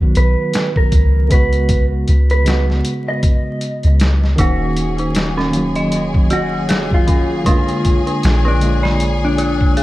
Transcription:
0.00 0.13 B1 medium
0.00 1.33 D#3 medium
0.00 1.33 F#3 medium
0.00 1.32 B3 medium
0.00 1.33 F#4 medium
0.15 0.36 B1 medium
0.15 0.70 B4 medium
0.15 closed hi-hat medium
0.53 snare loud
0.53 closed hi-hat medium
0.76 1.26 A#4 medium
0.76 kick medium
0.92 2.05 C#2 medium
0.92 kick medium
0.92 closed hi-hat medium
1.28 2.41 C#3 medium
1.28 2.42 G#3 medium
1.28 2.43 B3 medium
1.28 1.85 B4 medium
1.28 kick loud
1.28 closed hi-hat medium
1.34 2.44 F#4 medium
1.53 closed hi-hat soft
1.69 kick medium
1.69 closed hi-hat medium
2.08 2.82 C#2 medium
2.08 closed hi-hat medium
2.30 2.64 B4 medium
2.30 closed hi-hat soft
2.44 4.33 C#3 medium
2.44 4.34 G#3 medium
2.44 4.35 B3 medium
2.44 snare medium
2.44 closed hi-hat medium
2.49 4.36 F#4 medium
2.70 snare soft
2.85 closed hi-hat medium
3.08 4.26 D#5 medium
3.23 kick medium
3.23 closed hi-hat medium
3.61 closed hi-hat medium
3.83 4.36 C#2 medium
3.83 closed hi-hat soft
4.00 snare loud
4.00 closed hi-hat medium
4.24 snare soft
4.36 7.43 D#1 medium
4.36 5.49 D#3 medium
4.36 5.50 A#3 medium
4.36 4.97 D#4 loud
4.36 9.82 G#4 medium
4.36 9.82 C#5 medium
4.36 kick medium
4.36 closed hi-hat medium
4.40 5.51 C#4 medium
4.40 4.93 F#4 medium
4.40 5.51 F#4 medium
4.77 closed hi-hat medium
4.98 5.35 D#4 medium
4.98 closed hi-hat soft
5.15 snare loud
5.15 closed hi-hat medium
5.37 5.74 C#4 loud
5.37 snare soft
5.51 7.41 D#3 medium
5.51 7.42 A#3 medium
5.51 closed hi-hat medium
5.55 7.44 F#3 medium
5.55 7.43 C#4 medium
5.75 6.29 D#5 loud
5.75 closed hi-hat soft
5.92 closed hi-hat medium
6.14 kick medium
6.30 6.67 F#4 medium
6.30 6.86 F#4 medium
6.30 closed hi-hat medium
6.69 7.06 G#4 medium
6.69 snare loud
6.69 closed hi-hat medium
6.91 7.43 F4 medium
6.91 kick medium
7.07 7.44 C#4 medium
7.07 kick medium
7.07 closed hi-hat medium
7.44 8.56 D3 medium
7.44 8.57 G#3 medium
7.44 8.58 A#3 medium
7.44 8.04 D4 loud
7.44 kick loud
7.44 closed hi-hat medium
7.49 8.01 F4 medium
7.49 8.59 F4 medium
7.69 closed hi-hat soft
7.85 kick medium
7.85 closed hi-hat medium
8.07 8.43 D4 medium
8.07 closed hi-hat soft
8.23 9.82 A#1 medium
8.23 snare loud
8.23 closed hi-hat medium
8.45 8.81 D4 medium
8.60 9.82 D3 medium
8.60 9.82 G#3 medium
8.60 9.82 A#3 medium
8.60 closed hi-hat medium
8.65 9.82 F4 medium
8.83 9.37 D5 loud
8.83 snare medium
9.00 closed hi-hat medium
9.25 9.82 D4 medium
9.38 9.75 F4 medium
9.38 closed hi-hat medium
9.61 kick medium
9.77 9.82 G#4 medium
9.77 closed hi-hat medium

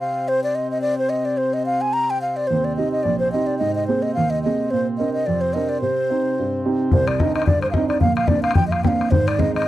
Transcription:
0.00 2.48 C3 soft
0.00 2.48 C4 medium
0.00 0.30 F5 medium
0.28 0.43 C5 loud
0.44 0.57 D5 medium
0.55 0.70 D#5 medium
0.71 0.81 D#5 medium
0.82 0.97 D5 medium
0.98 1.11 C5 medium
1.09 1.27 D#5 medium
1.25 1.39 D5 medium
1.37 1.55 C5 medium
1.53 1.65 D#5 medium
1.66 1.83 F5 medium
1.81 1.95 G#5 medium
1.93 2.12 A#5 loud
2.10 2.21 G5 medium
2.21 2.38 F5 medium
2.36 2.49 D5 medium
2.47 2.77 D#2 soft
2.47 6.95 C3 medium
2.47 6.95 C4 medium
2.47 2.66 C5 medium
2.64 2.76 D5 medium
2.76 2.99 C4 soft
2.76 3.00 D#4 soft
2.76 3.00 G4 soft
2.76 2.91 D#5 medium
2.92 3.04 D#5 medium
3.03 3.32 A#1 medium
3.03 3.19 D5 medium
3.19 3.31 C5 medium
3.32 3.55 C4 soft
3.32 3.56 D#4 soft
3.32 3.56 G4 soft
3.32 3.48 D#5 medium
3.46 3.58 D5 medium
3.58 3.87 G#2 medium
3.58 3.74 D#5 loud
3.75 3.87 D#5 medium
3.87 4.10 A#3 soft
3.87 4.11 C4 soft
3.87 4.11 G#4 medium
3.87 4.04 C5 medium
4.02 4.14 D#5 medium
4.14 4.43 D#2 medium
4.14 4.32 F5 medium
4.30 4.42 D#5 medium
4.43 4.67 A#3 soft
4.43 4.67 C4 soft
4.43 4.67 G#4 medium
4.43 4.72 D#5 medium
4.71 4.98 A#2 medium
4.71 4.86 C5 medium
4.98 5.21 C4 soft
4.98 5.21 D4 soft
4.98 5.21 A#4 medium
4.98 5.12 D#5 medium
5.13 5.28 D#5 medium
5.26 5.54 F2 medium
5.26 5.42 D5 medium
5.41 5.55 C5 medium
5.53 5.77 C4 soft
5.53 5.77 D4 soft
5.53 5.77 A#4 medium
5.53 5.70 D#5 medium
5.69 5.81 D5 medium
5.81 6.09 C3 medium
5.81 6.60 C5 medium
6.10 6.32 C4 soft
6.10 6.32 D#4 soft
6.10 6.32 G4 soft
6.39 6.65 G2 soft
6.65 6.87 C4 soft
6.65 6.87 D#4 soft
6.65 6.87 G4 medium
6.92 7.99 C2 medium
6.92 7.19 C3 medium
6.92 7.09 C5 medium
6.92 bodhran medium
7.07 7.21 D5 medium
7.07 bodhran medium
7.20 7.42 C4 soft
7.20 7.42 D4 soft
7.20 7.43 D#4 medium
7.20 7.35 D#5 medium
7.20 bodhran medium
7.35 7.46 D#5 medium
7.35 bodhran medium
7.42 bodhran medium
7.46 7.75 G2 medium
7.46 7.61 D5 loud
7.46 bodhran medium
7.62 7.70 C5 medium
7.62 bodhran medium
7.71 7.88 D#5 medium
7.71 7.75 F5 medium
7.71 bodhran medium
7.75 7.97 C4 soft
7.75 7.98 D4 soft
7.75 7.97 D#4 medium
7.89 8.00 D5 medium
7.89 bodhran medium
8.01 9.09 A#1 soft
8.01 8.29 A#2 medium
8.01 8.16 F5 medium
8.01 bodhran medium
8.16 8.29 F5 medium
8.16 bodhran medium
8.28 8.52 A#3 medium
8.28 8.52 C4 soft
8.28 8.52 D4 medium
8.28 8.42 D5 medium
8.28 bodhran medium
8.43 8.55 F5 loud
8.43 bodhran medium
8.51 bodhran medium
8.55 8.84 F2 medium
8.55 8.67 G5 loud
8.55 bodhran medium
8.67 8.73 D#5 medium
8.71 8.83 F5 medium
8.71 bodhran medium
8.84 9.06 A#3 medium
8.84 9.07 C4 soft
8.84 9.07 D4 medium
8.84 9.12 F5 medium
8.84 8.89 G5 medium
8.84 bodhran medium
9.01 bodhran medium
9.11 9.68 G#1 medium
9.11 9.39 G#2 medium
9.11 9.29 C5 medium
9.11 bodhran medium
9.27 9.41 D5 medium
9.27 bodhran medium
9.38 9.61 G#3 medium
9.38 9.61 C4 soft
9.38 9.61 D#4 medium
9.38 9.54 D#5 medium
9.38 bodhran medium
9.55 9.68 D#5 medium
9.55 bodhran medium
9.62 bodhran medium

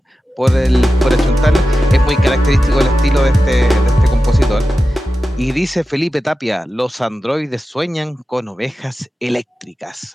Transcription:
0.47 1.03 B1 loud
0.47 6.18 D4 medium
0.47 6.18 A4 medium
0.47 6.18 B4 medium
0.47 6.18 C#5 medium
0.47 kick loud
0.47 ride medium
0.65 ride medium
0.75 snare soft
0.83 snare loud
0.83 ride medium
1.01 2.08 F#1 loud
1.01 snare loud
1.01 ride medium
1.11 snare loud
1.11 ride medium
1.19 snare loud
1.19 ride medium
1.37 ride medium
1.47 kick medium
1.55 snare loud
1.55 ride medium
1.73 snare soft
1.73 ride medium
1.82 snare soft
1.91 kick loud
1.91 ride medium
2.09 ride medium
2.18 2.46 B1 loud
2.18 kick loud
2.27 snare loud
2.27 ride medium
2.45 2.89 F#1 loud
2.45 ride medium
2.54 kick medium
2.63 ride medium
2.72 snare medium
2.81 snare loud
2.81 ride medium
2.90 3.33 A1 loud
2.99 ride medium
3.08 ride soft
3.17 snare soft
3.17 ride medium
3.34 3.90 B1 loud
3.34 kick loud
3.34 ride medium
3.52 ride medium
3.62 snare soft
3.70 snare loud
3.70 ride loud
3.88 4.95 F#1 loud
3.88 ride medium
3.98 kick loud
4.06 ride medium
4.24 ride medium
4.34 kick loud
4.42 snare loud
4.42 ride medium
4.60 snare soft
4.60 ride medium
4.70 snare soft
4.78 kick loud
4.78 ride medium
4.96 snare loud
4.96 ride medium
5.06 5.34 B1 loud
5.14 ride medium
5.23 snare loud
5.23 ride medium
5.32 5.76 F#1 loud
5.42 ride medium
5.50 snare loud
5.50 ride medium
5.68 ride medium
5.78 6.21 A1 loud
5.86 snare loud
5.86 ride medium
5.96 snare loud
5.96 ride medium
6.04 snare soft
6.04 ride medium

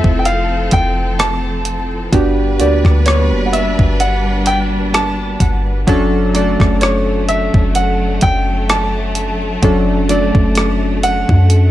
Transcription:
0.00 2.09 F3 medium
0.00 2.15 A3 medium
0.00 2.09 C4 medium
0.00 2.14 C4 medium
0.00 2.15 E4 medium
0.00 2.15 F4 loud
0.00 2.09 A4 medium
0.00 0.21 E5 medium
0.00 0.31 G5 soft
0.00 0.57 A5 medium
0.04 0.70 F1 loud
0.04 kick loud
0.19 0.25 G5 medium
0.25 0.69 F5 medium
0.25 closed hi-hat medium
0.71 2.09 F1 loud
0.71 1.21 G5 loud
0.71 kick medium
0.71 closed hi-hat medium
1.19 1.87 A5 loud
1.19 cross-stick loud
1.19 closed hi-hat medium
1.65 closed hi-hat medium
2.12 2.61 G1 loud
2.12 5.84 G3 medium
2.12 2.46 B3 medium
2.12 5.84 D4 medium
2.12 2.46 D4 medium
2.12 2.46 F#4 medium
2.12 2.47 G4 loud
2.12 5.84 B4 medium
2.12 kick loud
2.12 closed hi-hat medium
2.59 2.84 D2 medium
2.59 2.67 A#3 medium
2.59 3.88 D4 medium
2.59 3.88 F#4 medium
2.59 3.89 G4 medium
2.59 3.08 D5 medium
2.59 closed hi-hat medium
2.66 3.91 B3 medium
2.85 3.33 D2 loud
2.85 kick loud
2.85 cross-stick medium
3.06 3.48 C#5 medium
3.06 cross-stick loud
3.06 closed hi-hat medium
3.32 3.76 F#1 loud
3.46 3.53 F#5 medium
3.53 4.01 E5 medium
3.53 closed hi-hat medium
3.79 5.37 G1 loud
3.79 kick loud
4.00 4.44 F#5 loud
4.00 closed hi-hat medium
4.46 4.58 G5 loud
4.46 closed hi-hat medium
4.94 5.62 A5 loud
4.94 cross-stick loud
4.94 closed hi-hat medium
5.40 5.86 G1 loud
5.40 6.31 F#5 medium
5.40 kick medium
5.40 closed hi-hat medium
5.87 6.57 F#1 loud
5.87 6.20 F#3 medium
5.87 11.71 F#3 medium
5.87 11.71 A3 medium
5.87 6.21 C#4 medium
5.87 6.21 D4 medium
5.87 6.21 A4 loud
5.87 kick loud
5.87 closed hi-hat medium
6.34 7.62 F#3 medium
6.34 7.63 A3 medium
6.34 7.63 D4 medium
6.34 7.63 A4 medium
6.34 6.83 D5 medium
6.34 closed hi-hat medium
6.60 7.50 F#1 loud
6.60 kick loud
6.60 cross-stick medium
6.81 7.30 C#5 medium
6.81 cross-stick loud
6.81 closed hi-hat medium
7.28 7.77 E5 medium
7.28 closed hi-hat medium
7.54 8.20 F#1 loud
7.54 kick loud
7.75 8.24 F#5 loud
7.75 closed hi-hat medium
8.21 9.59 F#1 loud
8.21 8.71 G5 loud
8.21 kick medium
8.21 closed hi-hat medium
8.69 9.38 A5 loud
8.69 cross-stick loud
8.69 closed hi-hat medium
9.15 closed hi-hat medium
9.62 10.32 F#1 loud
9.62 9.96 F#3 medium
9.62 9.96 C#4 medium
9.62 9.96 D4 medium
9.62 9.97 A4 loud
9.62 kick loud
9.62 closed hi-hat medium
10.09 11.38 F#3 medium
10.09 11.38 A3 medium
10.09 11.38 D4 medium
10.09 11.39 A4 medium
10.09 11.06 D5 medium
10.09 closed hi-hat medium
10.35 11.25 F#1 loud
10.35 kick loud
10.55 cross-stick loud
10.55 closed hi-hat medium
11.03 11.71 F#5 loud
11.03 closed hi-hat medium
11.29 11.71 F#2 loud
11.29 kick loud
11.50 closed hi-hat medium

